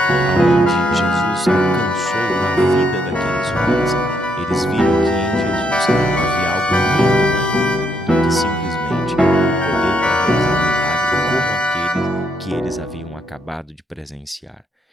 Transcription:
Already playing: bandoneon B4 C#5 F#5 A#5
0.09 grand piano C#2 C#3 F#3 B3 F#4
0.36 grand piano F2 C#3 F3 G#3 B3 F4, bandoneon G#4 B4 D#5
0.66 bandoneon G#4 B4 F5
0.91 grand piano F2 C#3 F3 G#3 B3 F4
1.46 grand piano F#2 D3 F#3 B3 F#4, bandoneon B4 D5 F#5
1.90 bandoneon B5
2.05 bandoneon D5 F#5 A#5
2.29 grand piano F#2 D3 F#3 B3 F#4
2.57 grand piano F#2 C#3 F#3 A#3 F#4
3.12 grand piano C#2 C#3 F#3 A#3 F#4, bandoneon A#4 C#5 E5
3.47 grand piano G#1
3.54 grand piano A1, bandoneon B4 D5 F#5
3.60 grand piano A#1
3.67 grand piano B1 B2 D3 F#3 B3 F#4
4.09 bandoneon A#5
4.23 bandoneon B5
4.50 grand piano F#1 F#2 D3 F#3 B3 F#4, bandoneon F#5
4.78 grand piano E2 E3 G3 B3 G4, bandoneon E5 G5 A#5
4.93 bandoneon B5
5.06 bandoneon A#5
5.33 grand piano B1 B2 E3 G3 B3 G4, bandoneon B5
5.53 bandoneon A#5
5.71 bandoneon D5 F#5 B5
5.88 grand piano B1 B2 D3 F#3 B3 F#4
6.16 bandoneon F#5 C#6
6.71 grand piano F#1 F#2 D3 F#3 B3 F#4, bandoneon G5 B5 D6
6.98 grand piano B1 B2 D3 G3 B3 G4
7.53 grand piano B1 B2 D3 G3 B3 G4
7.81 bandoneon G5
8.08 grand piano E2 E3 F#3 B3 F#4, bandoneon B4 E5
8.35 bandoneon B4 F#5
8.90 grand piano B1 B2 E3 F#3 B3 F#4, bandoneon D5
9.18 grand piano F#2 C#3 F#3 A#3 E4, bandoneon A#4 C#5 E5
9.32 bandoneon F#5
9.61 bandoneon G5
9.73 grand piano C#2 C#3 F#3 A#3 E4, bandoneon F#5
10.02 bandoneon D5 F#5 B5
10.28 grand piano B1 B2 D3 F#3 B3 F#4
11.11 grand piano F#1 F#2 D3 F#3 B3 F#4
11.95 grand piano F#2 C#3 F#3 A#3 E4
12.51 grand piano B1 B3 D4 F#4

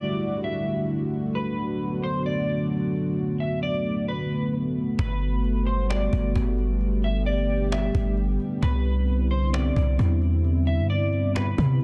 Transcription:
Already playing: analog synth pad D3 G3 A3 E4 F#4
0.00 clean electric guitar D5
0.44 clean electric guitar E5
1.35 analog synth pad F#3 A3 B3 F#4, clean electric guitar B4
2.03 clean electric guitar C5
2.26 clean electric guitar D5
3.40 clean electric guitar E5
3.63 clean electric guitar D5
4.08 clean electric guitar B4
4.99 808-style bass G1, analog synth pad G3 F#4, clean electric guitar B4, cajon bass
5.21 cajon slap
5.44 cajon slap
5.67 clean electric guitar C5, cajon slap
5.90 clean electric guitar D5, cajon slap
6.13 808-style bass G1, cajon bass
6.36 808-style bass G1, cajon bass
6.58 cajon slap
6.81 analog synth pad G4, cajon slap
7.03 clean electric guitar E5, cajon slap
7.26 clean electric guitar D5, cajon slap
7.72 clean electric guitar E5, cajon slap
7.95 808-style bass G1, cajon bass
8.17 cajon slap
8.40 cajon slap
8.63 808-style bass C2, analog synth pad D3 C4 E4, clean electric guitar B4, cajon bass
8.85 cajon slap
9.08 cajon slap
9.31 clean electric guitar C5, cajon slap
9.53 clean electric guitar D5, cajon slap
9.76 808-style bass C2, cajon bass
9.99 808-style bass E2, cajon bass
10.22 cajon slap
10.44 cajon slap
10.67 clean electric guitar E5, cajon slap
10.78 808-style bass G2
10.90 clean electric guitar D5, cajon slap
11.13 cajon slap
11.35 clean electric guitar B4, cajon slap
11.58 808-style bass C3, cajon bass
11.64 cajon slap
11.69 cajon slap
11.75 cajon slap

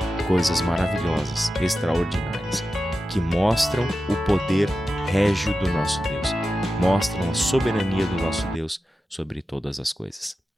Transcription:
Already playing: clean electric guitar A2 E4
0.00 fingered electric bass A1, clean electric guitar E3, overdriven electric guitar C#4 E4 A4 C#5, kick, snare, closed hi-hat
0.19 fingered electric bass A1, clean electric guitar G#4 A4, kick, closed hi-hat
0.38 clean electric guitar E2 A4, overdriven electric guitar C#4 E4 A4 C#5, closed hi-hat
0.59 clean electric guitar E4, snare, closed hi-hat
0.76 fingered electric bass A1, clean electric guitar A2 G#4 E5, kick, closed hi-hat
0.96 clean electric guitar C#4 G#4, closed hi-hat
1.07 clean electric guitar E4
1.17 snare, closed hi-hat
1.36 clean electric guitar E3 G#4, closed hi-hat
1.55 fingered electric bass A2, clean electric guitar C#4 C#5, kick, closed hi-hat
1.66 clean electric guitar E4
1.76 clean electric guitar E2 B4, closed hi-hat
1.94 fingered electric bass G#1, clean electric guitar F#4, kick, closed hi-hat
2.13 fingered electric bass A1, clean electric guitar A2 G#4, kick, closed hi-hat
2.33 clean electric guitar C#4 B4, closed hi-hat
2.44 clean electric guitar E4
2.53 snare, closed hi-hat
2.73 fingered electric bass E2, clean electric guitar E3 G#4 C#5, kick, closed hi-hat
2.92 fingered electric bass A1, clean electric guitar E4, kick, closed hi-hat
3.11 clean electric guitar E2, closed hi-hat
3.31 fingered electric bass A1, clean electric guitar F#4 C#5, kick, snare, closed hi-hat
3.51 fingered electric bass D2, clean electric guitar D3 E4 E5, kick, closed hi-hat
3.61 clean electric guitar F#4
3.70 clean electric guitar C#4 G#4, snare, closed hi-hat
3.81 clean electric guitar E4
3.89 clean electric guitar A4, snare, closed hi-hat
4.10 clean electric guitar F#3 E4, snare, closed hi-hat
4.29 fingered electric bass D3, clean electric guitar C#4 C#5, kick, closed hi-hat
4.40 clean electric guitar E4
4.48 clean electric guitar A2 B4, closed hi-hat
4.68 fingered electric bass C#2, clean electric guitar E4 A4, kick, snare, closed hi-hat
4.87 fingered electric bass D2, clean electric guitar D3 E4, kick, closed hi-hat
4.98 clean electric guitar F#4
5.07 clean electric guitar E4 B4, closed hi-hat
5.26 snare, closed hi-hat
5.46 fingered electric bass A1, clean electric guitar F#3 E4 C#5, kick, closed hi-hat
5.65 fingered electric bass D2, clean electric guitar E4 A4, kick, closed hi-hat
5.84 clean electric guitar A2, closed hi-hat
6.04 fingered electric bass D2, clean electric guitar E4 C#5, kick, closed hi-hat
6.22 fingered electric bass A1, overdriven electric guitar A2 E3 A3 C#4 E4, clean electric guitar A2 G#4 E5, kick, closed hi-hat
6.43 clean electric guitar E4 G#4, closed hi-hat
6.63 snare, closed hi-hat
6.82 clean electric guitar E3 G#4, closed hi-hat
6.99 fingered electric bass A2, clean electric guitar C#4 C#5, kick, snare, closed hi-hat
7.10 clean electric guitar E4
7.19 clean electric guitar E2 B4, closed hi-hat
7.39 fingered electric bass G#1, clean electric guitar F#4, kick, closed hi-hat
7.58 fingered electric bass A1, clean electric guitar A2 G#4, overdriven electric guitar A2 E3 A3, kick, closed hi-hat
7.62 overdriven electric guitar C#4 E4
7.79 clean electric guitar E4 B4, closed hi-hat
8.00 snare, closed hi-hat
8.18 fingered electric bass E2, clean electric guitar E3 G#4 C#5, kick, snare, closed hi-hat
8.38 fingered electric bass A1, clean electric guitar E4, kick, closed hi-hat

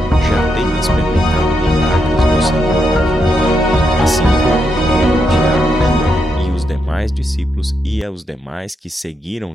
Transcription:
Already playing: viola section F#4, analog synth pad B4, violin section D#5 B5
0.11 sub bass D#1, cello section D#2, double bass section D#2, synth arpeggio sound D#3, trombone section D#3 F#3, analog synth pad F#3 D#4 F#4 A#4, french horn section A#3 D#4, viola section D#4, violin section F#5 D#6, taiko
0.37 synth arpeggio sound A#3, viola section F#4, violin section D#5 A#5, grand piano F#5 F#6
0.63 cello section D#2, double bass section D#2, synth arpeggio sound F#3, viola section D#4, violin section F#5 D#6
0.89 synth arpeggio sound D#3, viola section F#4, violin section D#5 A#5, taiko
1.14 cello section D#2, double bass section D#2, synth arpeggio sound F#3, viola section D#4, violin section F#5 D#6, taiko low
1.40 viola section F#4, violin section D#5 A#5
1.65 cello section D#2, double bass section D#2, synth arpeggio sound D#3, viola section D#4, violin section F#5 D#6, taiko
1.92 viola section F#4, violin section D#5 A#5, taiko low
2.17 cello section D#2, double bass section D#2, synth arpeggio sound D#3, viola section D#4, violin section F#5 D#6, taiko
2.43 synth arpeggio sound A#3, viola section F#4, violin section D#5 A#5
2.68 cello section D#2, double bass section D#2, synth arpeggio sound F#3, viola section D#4, violin section F#5 D#6
2.96 synth arpeggio sound D#3, viola section F#4, violin section D#5 A#5, grand piano F6, taiko
3.21 cello section D#2, double bass section D#2, synth arpeggio sound F#3, viola section D#4, violin section F#5 D#6, taiko low
3.48 viola section F#4, violin section D#5 A#5
3.73 cello section D#2, double bass section D#2, synth arpeggio sound D#3, viola section D#4, violin section F#5 D#6, taiko
3.99 viola section F#4, violin section D#5 A#5, grand piano G#5, taiko low
4.24 cello section D#2, double bass section D#2, trombone section D#3 F#3, french horn section B3 D#4, synth arpeggio sound B3, viola section D#4, analog synth pad B4, violin section F#5 D#6, taiko
4.51 viola section F#4, synth arpeggio sound F#4, violin section D#5 B5
4.77 cello section D#2, double bass section D#2, synth arpeggio sound D#4, viola section D#4, violin section F#5 D#6
5.02 synth arpeggio sound B3, viola section F#4, violin section D#5 B5, taiko
5.28 cello section D#2, double bass section D#2, viola section D#4, synth arpeggio sound D#4, violin section F#5 D#6, taiko low
5.54 viola section F#4, violin section D#5 B5
5.79 cello section D#2, double bass section D#2, synth arpeggio sound B3, viola section D#4, violin section F#5 D#6, taiko
6.05 viola section F#4, violin section D#5 B5, grand piano A#5, taiko low
6.33 sub bass C#2

